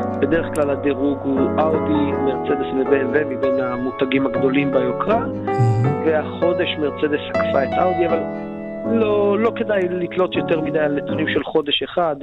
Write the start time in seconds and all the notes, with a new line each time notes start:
Already playing: G2 A3 B3 C#4 D4 F#4
1.37 F#2 A3 C#4 E4 G#4
1.74 F#2 A3 C#4 E4 G#4 B5
1.95 A5
2.11 E3 B3 D4 F#4 G#4 G#5
2.48 G#4 F#5
2.86 A2 C#4 G#4 A4
3.43 C#5
4.35 D3 F#3 C#4 C#5
4.73 A4
5.10 G#2 G3 C4 A#4
5.47 G4
5.84 G2 F#3 B3 A4
6.42 C#5
7.34 F#2 E3 A3 E5
7.72 F#5
8.09 E3 G#3 D4 E5
8.84 A2 G#3 C#4
10.34 D3 F#3 C#4
11.09 G#2 G3 C4